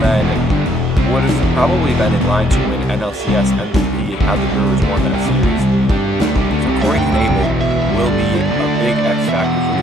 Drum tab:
CC |x-x-x-x-x-x-x-x-|x-x-x-x-x-x-x-x-|x-x-x-x-x-x-----|----------------|
SD |--------o-------|--------o-------|--------o---o---|----------------|
T1 |----------------|----------------|-------------o--|----------------|
T2 |----------------|----------------|--------------o-|----------------|
FT |----------------|----------------|---------------o|----------------|
BD |o--o--o--o------|o-------o--o---o|o--o--o--o------|----------------|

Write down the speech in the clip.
then would have probably been in line to win NLCS MVP had the Brewers won that series. So Corey Knebel will be a big X factor for the